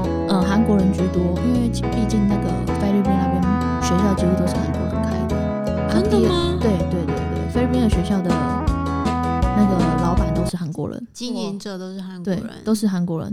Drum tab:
HH |--------------|--------------|--------------|xxxxxxxxxxxxxx|
SD |--------------|--------------|--------------|--o---o--oo---|
BD |--------------|--------------|--------------|o---o---o---o-|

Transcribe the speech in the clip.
呃韩国人居多，因为毕竟那个菲律宾那边学校几乎都是韩国人开的。啊真的吗？对对对对，菲律宾的学校的那个老板都是韩国人，经营者都是韩国对人，，都是韩国人。